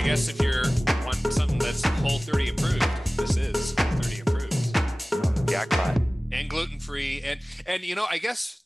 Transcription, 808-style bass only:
0.00 0.22 D#1 medium
0.40 0.71 D#1 loud
0.77 0.85 D#1 loud
1.12 1.43 D#1 loud
1.49 1.80 D#1 medium
1.85 2.16 D#1 medium
2.33 2.64 D#1 loud
2.70 2.78 D#1 loud
3.06 3.37 D#1 loud
3.43 3.73 D#1 medium
3.78 4.09 D#1 loud
5.96 7.62 D#1 medium

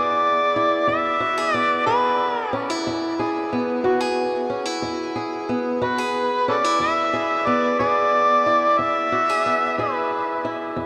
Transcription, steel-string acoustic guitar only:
0.00 0.49 E2 medium
0.00 1.54 B3 medium
0.00 0.56 E4 medium
0.00 1.20 G#4 medium
0.56 2.53 E4 medium
0.87 1.47 E2 medium
1.20 1.38 F#4 medium
1.38 1.86 G#4 medium
1.54 2.56 B3 soft
1.86 2.46 E2 medium
1.86 3.19 G#4 medium
2.53 2.70 C#4 medium
2.70 4.49 E4 soft
2.87 3.46 E2 medium
3.19 3.84 G#4 medium
3.53 5.49 B3 medium
3.84 4.43 E2 medium
3.84 4.00 F#4 medium
4.00 5.14 G#4 medium
4.50 4.65 C#4 medium
4.65 5.81 E4 soft
4.82 5.42 E2 medium
5.16 5.81 G#4 medium
5.49 6.51 B3 medium
5.81 6.41 E2 medium
5.81 5.98 F#4 medium
5.98 7.12 G#4 medium
6.48 6.64 C#4 medium
6.64 8.45 E4 soft
6.80 7.39 E2 medium
7.13 7.80 G#4 medium
7.47 9.44 B3 medium
7.79 8.39 E2 medium
7.79 9.12 G#4 medium
8.46 10.44 E4 medium
8.79 9.38 E2 medium
9.12 9.29 F#4 medium
9.29 9.78 G#4 medium
9.46 9.74 B3 medium
9.78 10.37 E2 medium
9.78 10.86 G#4 medium
10.45 10.86 E4 medium
10.76 10.86 E2 medium

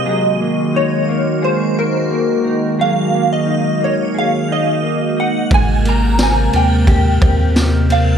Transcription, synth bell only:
0.00 0.78 D#5 loud
0.76 1.45 C#5 loud
1.44 1.78 C5 medium
1.79 2.42 A#4 medium
2.81 3.32 F5 medium
3.33 3.84 D#5 medium
3.84 4.17 C#5 medium
4.18 4.52 F5 medium
4.52 5.21 D#5 medium
5.20 5.53 F#5 medium
5.54 5.88 G#5 loud
5.89 6.22 A#5 loud
6.23 6.56 G#5 medium
6.56 7.19 G5 medium
7.92 8.18 F5 loud

